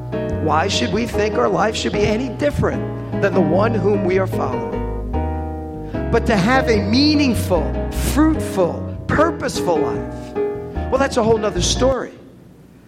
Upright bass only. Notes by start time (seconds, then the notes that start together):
Already playing: B1
0.32 F#2
0.92 B1
1.13 E2
1.53 E2
1.92 B1
2.53 E2
2.73 A#1
3.13 A#1
3.53 A1
4.13 A1
4.33 G#1
4.74 G#1
5.13 D#2
5.74 G#1
5.94 C#2
6.34 C#2
6.74 F#2
7.34 F#2
7.54 B1
7.95 B1
8.34 F#2
8.95 B1
9.14 E2
9.54 E2
9.94 B1
10.55 E2
10.75 D#2
10.95 D#2
11.55 A#1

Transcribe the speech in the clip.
Why should we think our life should be any different than the one whom we are following? But to have a meaningful, fruitful, purposeful life, well, that's a whole other story.